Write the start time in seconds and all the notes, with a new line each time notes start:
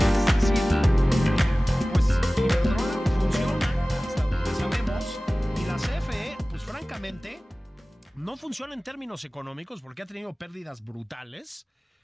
Already playing: G4 G5
0.00 G3 A#3 D4 F4 G4, kick, open hi-hat
0.15 closed hi-hat
0.28 kick, clap, closed hi-hat
0.42 G3 A#3 D4 F4 G4, high conga
0.56 muted slap bass stroke, open hi-hat
0.70 D2, closed hi-hat
0.83 F1 F3 G#3 C4 D#4 G4 C5 C6, kick, closed hi-hat
0.98 closed hi-hat
1.12 cross-stick, open hi-hat, high conga
1.26 G#1, closed hi-hat
1.39 F1, kick, clap, closed hi-hat
1.67 F1, open hi-hat
1.81 closed hi-hat, high conga
1.95 muted slap bass stroke, kick, closed hi-hat
2.09 F2
2.23 cross-stick, open hi-hat
2.37 C2 A#4, closed hi-hat
2.50 kick, clap, closed hi-hat
2.64 F2, high conga
2.78 F3 G#3 C4 D#4 G4, open hi-hat
2.93 closed hi-hat
3.05 F1 F3 G#3 C4 D#4 G4, kick, closed hi-hat
3.20 closed hi-hat
3.34 D#5, cross-stick, clap, open hi-hat, high conga
3.48 G#1, closed hi-hat
3.62 kick, clap, closed hi-hat
3.76 F5
3.90 F1 F5, open hi-hat
4.03 closed hi-hat, high conga
4.17 kick, closed hi-hat
4.31 F2
4.44 F3 G#3 C4 D#4 G4, open hi-hat
4.59 C2, closed hi-hat
4.73 kick, clap, closed hi-hat
4.87 F2 D#5, high conga
5.01 open hi-hat
5.15 closed hi-hat
5.28 G#1 G#3 A#3 C4 D#4 G4, kick, closed hi-hat
5.43 closed hi-hat
5.56 cross-stick, open hi-hat, high conga
5.70 C2, closed hi-hat
5.84 G#1, kick, clap, closed hi-hat
6.12 G#1, open hi-hat
6.26 closed hi-hat, high conga
6.40 muted slap bass stroke, kick, closed hi-hat
6.53 G#2
6.68 cross-stick, open hi-hat
6.81 D#2 A#4, closed hi-hat
6.95 C5, kick, clap, closed hi-hat
7.09 G#2, high conga
7.23 G#3 A#3 C4 D#4 G4, open hi-hat
7.37 closed hi-hat
7.50 G1 G3 A#3 D4 F4 G4, kick, closed hi-hat
7.65 closed hi-hat
7.78 D5, cross-stick, clap, open hi-hat, high conga
7.92 A#1, closed hi-hat
8.06 G1, kick, clap, closed hi-hat
8.20 D5, closed hi-hat
8.34 G1, open hi-hat
8.48 D5, closed hi-hat, high conga
8.62 kick, closed hi-hat
8.76 G2, closed hi-hat
8.89 G3 A#3 D4 F4 G4, kick, cross-stick, open hi-hat
9.03 closed hi-hat
9.17 kick, clap, closed hi-hat
9.31 G3 A#3 D4 F4 G4, closed hi-hat, high conga, low conga
9.45 muted slap bass stroke, open hi-hat
9.59 D2, closed hi-hat